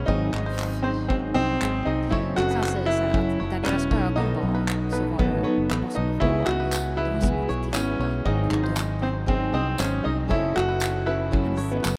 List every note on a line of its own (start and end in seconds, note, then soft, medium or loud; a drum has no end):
0.06 0.29 G#1 medium
0.06 0.33 G#2 medium
0.06 0.33 D#3 medium
0.06 0.32 F#3 medium
0.06 0.31 C4 medium
0.06 0.86 D#4 medium
0.06 0.31 D#4 medium
0.06 0.30 G#4 medium
0.06 0.32 D#5 medium
0.06 kick medium
0.31 1.32 G#1 medium
0.31 0.86 F#3 soft
0.31 0.84 C4 soft
0.31 0.83 D#4 soft
0.31 0.83 G#4 medium
0.31 clap medium
0.46 0.71 C5 medium
0.59 clap loud
0.82 1.08 F#3 soft
0.82 0.88 C4 medium
0.82 1.09 C4 soft
0.82 1.09 D#4 soft
0.82 1.10 G#4 soft
0.82 0.97 C5 medium
1.08 1.36 G#2 medium
1.08 1.36 D#3 medium
1.08 1.35 F#3 medium
1.08 1.14 C4 medium
1.08 1.35 C4 medium
1.08 1.35 D#4 medium
1.08 1.34 G#4 medium
1.08 kick loud
1.34 1.56 C2 medium
1.34 1.59 F#3 soft
1.34 1.88 C4 loud
1.34 1.60 C4 soft
1.34 1.61 D#4 soft
1.34 1.61 G#4 soft
1.34 1.48 D#5 medium
1.60 1.82 G#1 medium
1.60 1.86 F#3 medium
1.60 1.85 C4 medium
1.60 1.85 D#4 medium
1.60 1.84 G#4 medium
1.60 1.74 C5 medium
1.60 clap loud
1.85 2.13 C2 medium
1.85 2.09 F#3 soft
1.85 2.10 C4 soft
1.85 2.12 D#4 medium
1.85 2.10 D#4 soft
1.85 2.11 G#4 soft
1.85 1.99 D#5 medium
2.10 2.34 F#1 loud
2.10 2.37 F#3 medium
2.10 2.37 C#4 medium
2.10 2.17 E4 medium
2.10 2.36 E4 medium
2.10 2.35 A4 medium
2.10 2.37 C#5 medium
2.10 kick medium
2.36 3.36 F#1 medium
2.36 2.89 C#4 soft
2.36 2.88 E4 soft
2.36 2.85 F#4 loud
2.36 2.88 A4 medium
2.36 clap medium
2.51 2.75 B4 medium
2.64 clap loud
2.86 3.12 C#4 soft
2.86 3.60 E4 loud
2.86 3.12 E4 soft
2.86 3.13 A4 soft
2.86 3.01 B4 medium
3.12 3.39 F#3 medium
3.12 3.39 C#4 medium
3.12 3.39 E4 medium
3.12 3.38 A4 medium
3.12 kick loud
3.39 3.62 F#1 medium
3.39 3.64 C#4 soft
3.39 3.64 E4 soft
3.39 3.65 A4 soft
3.39 3.64 C#5 medium
3.64 3.87 E1 medium
3.64 3.91 F#3 medium
3.64 4.17 C#4 medium
3.64 3.91 C#4 medium
3.64 3.91 E4 medium
3.64 3.90 A4 medium
3.64 3.78 B4 medium
3.64 clap loud
3.91 4.33 B1 medium
3.91 4.16 F#3 soft
3.91 4.16 B3 soft
3.91 4.17 D#4 soft
3.91 4.16 A4 soft
3.91 4.03 C#5 medium
3.91 kick loud
4.16 4.42 B2 medium
4.16 4.42 D#3 medium
4.16 4.43 F#3 medium
4.16 4.42 B3 medium
4.16 4.95 D#4 medium
4.16 4.41 D#4 medium
4.16 4.40 A4 medium
4.16 4.41 D#5 medium
4.42 5.16 B1 medium
4.42 4.93 F#3 soft
4.42 4.93 B3 soft
4.42 4.92 D#4 soft
4.42 4.91 A4 medium
4.55 4.79 B4 medium
4.68 clap loud
4.92 5.18 F#3 soft
4.92 5.17 B3 medium
4.92 5.18 B3 soft
4.92 5.19 D#4 soft
4.92 5.18 A4 soft
4.92 5.05 B4 medium
5.18 5.30 B1 medium
5.18 5.44 B2 medium
5.18 5.45 D#3 medium
5.18 5.45 F#3 medium
5.18 5.25 B3 medium
5.18 5.45 B3 medium
5.18 5.44 D#4 medium
5.18 5.44 A4 medium
5.18 kick loud
5.33 5.43 A1 medium
5.43 5.69 F#3 soft
5.43 5.97 B3 medium
5.43 5.71 B3 soft
5.43 5.71 D#4 medium
5.43 5.70 A4 medium
5.43 5.57 C#5 medium
5.58 5.68 F#1 medium
5.70 5.81 A1 medium
5.70 5.96 F#3 medium
5.70 5.96 B3 medium
5.70 5.95 D#4 medium
5.70 5.94 A4 medium
5.70 5.82 B4 medium
5.70 clap loud
5.95 6.18 B1 medium
5.95 6.20 F#3 soft
5.95 6.20 B3 soft
5.95 6.22 D#4 medium
5.95 6.20 D#4 soft
5.95 6.21 A4 soft
5.95 6.08 D#5 medium
6.20 6.43 C#2 medium
6.20 6.46 C#3 medium
6.20 6.46 G#3 medium
6.20 6.46 B3 medium
6.20 6.47 E4 medium
6.20 6.45 E4 medium
6.20 6.44 G#4 medium
6.20 6.46 C#5 medium
6.20 kick medium
6.45 7.46 C#2 medium
6.45 6.96 B3 soft
6.45 6.95 E4 medium
6.45 6.99 F#4 medium
6.45 6.95 G#4 medium
6.45 clap medium
6.60 6.84 B4 medium
6.72 clap loud
6.72 tambourine medium
6.96 7.20 B3 soft
6.96 7.21 E4 soft
6.96 7.77 E4 medium
6.96 7.21 G#4 soft
6.96 7.10 B4 medium
7.21 7.48 C#3 medium
7.21 7.48 G#3 medium
7.21 7.48 B3 medium
7.21 7.48 E4 medium
7.21 7.47 G#4 medium
7.21 kick loud
7.48 7.75 B1 medium
7.48 7.73 B3 soft
7.48 7.73 E4 soft
7.48 7.74 G#4 medium
7.48 7.75 C#5 medium
7.73 7.96 G#1 medium
7.73 8.25 G#3 medium
7.73 8.26 B3 medium
7.73 8.27 C#4 medium
7.73 8.26 E4 medium
7.73 8.26 G#4 medium
7.73 7.87 B4 medium
7.73 clap loud
7.73 tambourine medium
7.99 8.21 B1 medium
7.99 8.13 C#5 medium
8.25 8.47 G#1 medium
8.25 8.51 G#2 medium
8.25 8.51 D#3 medium
8.25 8.50 F#3 medium
8.25 8.49 C4 medium
8.25 9.05 D#4 medium
8.25 8.49 D#4 medium
8.25 8.49 G#4 medium
8.25 8.50 D#5 medium
8.25 kick medium
8.50 9.50 G#1 medium
8.50 9.26 F#3 soft
8.50 9.26 C4 soft
8.50 9.26 D#4 medium
8.50 9.26 G#4 medium
8.50 clap medium
8.63 8.88 C5 medium
8.76 clap loud
8.76 tambourine medium
9.02 9.08 C4 medium
9.02 9.15 C5 medium
9.26 9.53 G#2 medium
9.26 9.53 D#3 medium
9.26 9.53 F#3 medium
9.26 9.53 C4 medium
9.26 9.52 D#4 medium
9.26 9.51 G#4 medium
9.26 kick loud
9.52 9.75 C2 medium
9.52 9.76 F#3 soft
9.52 9.77 C4 medium
9.52 9.81 C4 medium
9.52 9.77 D#4 soft
9.52 9.78 G#4 medium
9.52 9.66 D#5 medium
9.77 10.01 G#1 medium
9.77 10.04 F#3 medium
9.77 10.03 C4 medium
9.77 10.06 C#4 medium
9.77 10.03 D#4 medium
9.77 10.02 G#4 medium
9.77 9.92 C5 medium
9.77 clap loud
9.77 tambourine medium
10.03 10.31 C2 medium
10.03 10.27 F#3 soft
10.03 10.28 C4 soft
10.03 10.10 D#4 medium
10.03 10.28 D#4 soft
10.03 10.29 G#4 soft
10.03 10.17 D#5 medium
10.28 10.52 F#1 medium
10.28 10.55 F#3 medium
10.28 10.54 C#4 medium
10.28 10.53 E4 medium
10.28 10.57 E4 medium
10.28 10.52 A4 medium
10.28 10.55 C#5 medium
10.28 kick medium
10.53 11.60 F#1 medium
10.53 11.07 C#4 soft
10.53 11.06 E4 soft
10.53 11.09 F#4 loud
10.53 11.05 A4 soft
10.53 clap medium
10.69 10.93 B4 medium
10.80 clap loud
10.80 tambourine medium
11.06 11.31 C#4 soft
11.06 11.73 E4 medium
11.06 11.31 E4 soft
11.06 11.31 A4 soft
11.06 11.19 B4 medium
11.31 11.58 F#3 medium
11.31 11.57 C#4 medium
11.31 11.56 E4 medium
11.31 11.56 A4 medium
11.31 kick loud
11.57 11.80 G#1 medium
11.57 11.83 E4 soft
11.57 11.83 A4 medium
11.57 11.82 C#5 medium
11.71 11.96 B3 medium
11.83 11.96 F#1 medium
11.83 11.96 F#3 medium
11.83 11.96 C#4 medium
11.83 11.96 E4 medium
11.83 11.96 A4 medium
11.83 11.96 B4 medium
11.83 clap loud
11.83 tambourine medium